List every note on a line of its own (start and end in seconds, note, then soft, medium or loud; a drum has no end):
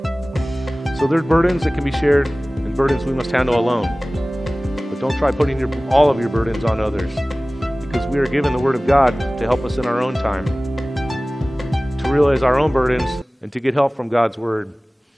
0.00 0.32 G3 medium
0.00 0.33 G4 medium
0.00 0.34 C5 medium
0.00 0.34 D5 medium
0.04 0.30 B1 loud
0.04 0.88 E5 medium
0.04 shaker soft
0.23 high bongo soft
0.23 shaker medium
0.33 0.76 C2 loud
0.33 2.83 C3 medium
0.33 2.86 G3 medium
0.33 2.84 C4 medium
0.33 7.90 C4 medium
0.33 2.86 E4 medium
0.33 2.85 G4 medium
0.33 finger snap medium
0.33 kick loud
0.33 cross-stick medium
0.33 crash loud
0.33 low conga medium
0.33 shaker medium
0.38 2.86 E5 medium
0.54 shaker medium
0.67 finger snap medium
0.67 cross-stick loud
0.85 0.96 A1 medium
0.85 1.00 G5 loud
0.85 shaker medium
0.99 1.58 A5 loud
0.99 high bongo medium
0.99 low conga medium
0.99 shaker medium
1.17 shaker medium
1.31 1.56 G1 medium
1.31 kick loud
1.31 low conga medium
1.49 finger snap medium
1.49 cross-stick loud
1.49 low bongo medium
1.49 shaker medium
1.62 2.02 C2 loud
1.62 1.91 G5 loud
1.62 kick loud
1.62 shaker medium
1.80 shaker medium
1.94 2.84 G5 loud
1.94 finger snap medium
1.94 kick loud
1.94 cross-stick loud
1.94 low bongo medium
1.94 shaker medium
2.12 2.27 C2 loud
2.12 shaker medium
2.25 2.51 A1 loud
2.25 finger snap medium
2.25 cross-stick medium
2.25 high bongo medium
2.25 shaker medium
2.43 shaker medium
2.57 2.90 G1 loud
2.57 high bongo medium
2.75 shaker medium
2.86 3.29 F1 loud
2.86 4.11 F3 medium
2.86 4.13 A3 medium
2.86 4.12 F4 medium
2.86 4.13 F4 medium
2.86 4.13 A4 medium
2.86 3.53 A5 loud
2.86 finger snap medium
2.86 kick loud
2.86 cross-stick medium
2.86 low conga medium
2.86 shaker medium
2.91 4.13 C5 medium
3.07 shaker medium
3.20 finger snap medium
3.20 cross-stick loud
3.38 3.49 E1 loud
3.38 shaker medium
3.51 3.84 F5 medium
3.51 high bongo medium
3.51 low conga medium
3.51 shaker medium
3.70 shaker medium
3.83 4.16 F1 loud
3.83 4.74 G5 medium
3.83 kick medium
3.83 low conga medium
4.01 finger snap medium
4.01 cross-stick loud
4.01 low bongo medium
4.01 shaker medium
4.12 4.55 G1 loud
4.12 5.37 G3 medium
4.12 7.90 G3 medium
4.12 5.40 D4 medium
4.12 5.38 G4 medium
4.12 5.39 C5 medium
4.12 kick loud
4.12 shaker medium
4.17 5.40 D5 medium
4.33 shaker medium
4.46 finger snap medium
4.46 kick medium
4.46 cross-stick loud
4.46 low bongo medium
4.46 shaker medium
4.64 4.75 G1 loud
4.64 shaker medium
4.77 finger snap medium
4.77 cross-stick loud
4.77 high bongo medium
4.77 shaker medium
4.96 shaker medium
5.10 5.35 B1 loud
5.10 5.87 A5 loud
5.10 high bongo soft
5.28 shaker medium
5.38 5.81 C2 loud
5.38 7.88 C3 medium
5.38 7.89 C4 medium
5.38 7.91 E4 loud
5.38 7.90 G4 medium
5.38 finger snap medium
5.38 kick loud
5.38 cross-stick medium
5.38 low conga medium
5.38 shaker medium
5.43 7.91 E5 medium
5.59 shaker medium
5.72 finger snap medium
5.72 cross-stick loud
5.91 6.02 A1 loud
5.91 6.70 G5 loud
5.91 shaker medium
6.04 high bongo medium
6.04 low conga medium
6.04 shaker medium
6.22 shaker medium
6.36 6.61 G1 medium
6.36 kick loud
6.36 low conga medium
6.54 finger snap medium
6.54 cross-stick loud
6.54 low bongo medium
6.54 shaker medium
6.67 7.07 C2 loud
6.67 7.14 E5 medium
6.67 kick loud
6.67 shaker medium
6.86 shaker medium
6.99 finger snap medium
6.99 kick medium
6.99 cross-stick loud
6.99 low bongo medium
6.99 shaker medium
7.17 7.32 C2 loud
7.17 7.61 E5 medium
7.17 shaker medium
7.30 7.56 A1 loud
7.30 finger snap medium
7.30 cross-stick medium
7.30 high bongo medium
7.30 shaker medium
7.48 shaker medium
7.62 7.95 G1 loud
7.62 7.95 E5 medium
7.62 high bongo soft
7.80 shaker medium
7.91 8.34 F1 loud
7.91 9.16 F3 medium
7.91 9.19 A3 medium
7.91 10.44 C4 medium
7.91 9.17 F4 medium
7.91 9.19 F4 medium
7.91 9.18 A4 medium
7.91 8.45 F5 loud
7.91 finger snap medium
7.91 kick loud
7.91 cross-stick medium
7.91 low conga medium
7.91 shaker medium
7.96 9.19 C5 medium
8.12 shaker medium
8.25 finger snap medium
8.25 cross-stick loud
8.25 shaker medium
8.44 8.54 E1 loud
8.44 8.87 A5 loud
8.44 kick loud
8.44 shaker medium
8.57 high bongo medium
8.57 low conga medium
8.57 shaker medium
8.75 shaker medium
8.88 9.21 F1 loud
8.88 9.21 A5 medium
8.88 kick loud
8.88 low conga medium
8.88 shaker medium
9.06 finger snap medium
9.06 cross-stick loud
9.06 low bongo medium
9.06 shaker medium
9.18 9.60 G1 loud
9.18 10.43 G3 medium
9.18 12.95 G3 medium
9.18 10.45 D4 medium
9.18 10.43 G4 medium
9.18 10.44 C5 medium
9.18 9.79 G5 medium
9.18 kick loud
9.18 shaker medium
9.22 10.45 D5 medium
9.38 shaker medium
9.51 finger snap medium
9.51 kick loud
9.51 cross-stick loud
9.51 open hi-hat medium
9.51 low bongo medium
9.51 shaker medium
9.69 9.81 G1 loud
9.69 shaker medium
9.83 finger snap medium
9.83 cross-stick medium
9.83 high bongo medium
9.83 shaker medium
10.01 shaker medium
10.15 10.40 B1 loud
10.15 10.99 E5 loud
10.15 high bongo soft
10.15 shaker medium
10.33 shaker medium
10.44 10.87 C2 loud
10.44 12.94 C3 medium
10.44 13.22 C3 medium
10.44 12.94 C4 medium
10.44 12.96 E4 medium
10.44 12.95 G4 medium
10.44 finger snap medium
10.44 kick loud
10.44 cross-stick medium
10.44 low conga medium
10.44 shaker medium
10.49 12.96 E5 medium
10.64 shaker medium
10.78 finger snap medium
10.78 cross-stick loud
10.96 11.07 A1 medium
10.96 11.10 G5 loud
10.96 shaker medium
11.09 11.75 A5 loud
11.09 high bongo medium
11.09 low conga medium
11.09 shaker medium
11.28 shaker medium
11.41 11.66 G1 medium
11.41 kick loud
11.41 low conga medium
11.59 finger snap medium
11.59 cross-stick loud
11.59 low bongo medium
11.59 shaker medium
11.72 12.13 C2 loud
11.72 12.04 G5 loud
11.72 kick loud
11.72 shaker medium
11.91 shaker medium
12.04 13.02 G5 loud
12.04 finger snap medium
12.04 kick medium
12.04 cross-stick loud
12.04 low bongo medium
12.04 shaker medium
12.22 12.37 C2 medium
12.22 shaker medium
12.35 12.61 A1 medium
12.35 finger snap medium
12.35 cross-stick medium
12.35 high bongo medium
12.35 shaker medium
12.54 shaker medium
12.67 13.00 G1 loud
12.67 high bongo soft
12.86 shaker medium
12.96 13.22 F1 loud
12.96 13.22 F3 medium
12.96 13.22 A3 medium
12.96 13.22 F4 medium
12.96 13.22 A4 medium
12.96 13.22 A5 loud
12.96 finger snap medium
12.96 kick loud
12.96 cross-stick medium
12.96 low conga medium
12.96 shaker medium
13.01 13.22 C5 medium
13.17 shaker medium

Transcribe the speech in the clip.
So there are burdens that can be shared and burdens we must handle alone. But don't try putting your, all of your burdens on others because we are given the Word of God to help us in our own time, to realize our own burdens, and to get help from God's Word,